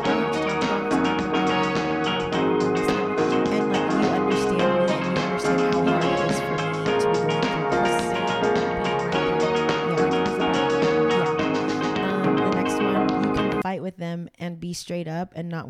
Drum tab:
HH |x-xx--xxx-xx--xx|x-xx--oxxxxx--ox|x-xx--xxxxxx--xx|x-xx--xxxxxx--xx|
CP |----x-------x---|----x-------x---|----x-------x---|----x-------x---|
SD |----o----o--o---|----o-------o---|----o-------o---|----o-------o---|
T1 |----------------|----------------|----------------|----------------|
T2 |----------------|----------------|----------------|----------------|
FT |----------------|----------------|----------------|----------------|
BD |o---o---o---o---|o---o---o---o---|o---o---o---o---|o---o---o---o---|

HH |x-xx--xxxxxx--xx|----------------|
CP |----x-------x---|----------------|
SD |----o-------o---|oooo------------|
T1 |----------------|----ooo---------|
T2 |----------------|-------oo-------|
FT |----------------|-------------ooo|
BD |o---o---o---o---|o---o---o---o---|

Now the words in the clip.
I don't have to talk to you all the time, but I know where we are and where we stand with each other. And like you understand me and you understand how Yeah. hard it is for me to be going through this. but they'll be right there, yeah. like as a backbone. yeah. Um, the next one, you can fight with them and be straight up and not